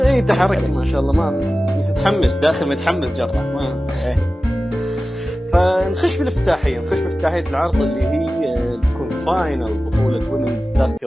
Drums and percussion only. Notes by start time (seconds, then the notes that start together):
0.03 kick, snare
0.31 snare
0.58 cross-stick, snare
0.86 kick, snare
1.13 kick, snare
1.41 snare
1.68 cross-stick, snare
1.95 kick, snare
2.23 kick, cross-stick, snare
2.51 snare
2.78 snare
3.06 kick, cross-stick, snare
3.33 kick, snare
3.61 snare
3.89 cross-stick, snare
4.16 kick, snare
4.43 kick, snare
4.71 snare
4.98 cross-stick, snare
5.26 kick, snare
5.53 kick, snare
5.81 snare
6.09 cross-stick, snare
6.36 kick, snare
6.63 kick, cross-stick, snare
6.91 snare
7.18 snare
7.46 kick, cross-stick, snare
7.73 kick, snare
8.01 snare
8.27 cross-stick, snare
8.55 kick, snare
8.82 kick, snare
9.10 snare
9.37 cross-stick, snare
9.65 kick, snare
9.93 kick, snare
10.20 snare
10.47 cross-stick, snare
10.75 kick, snare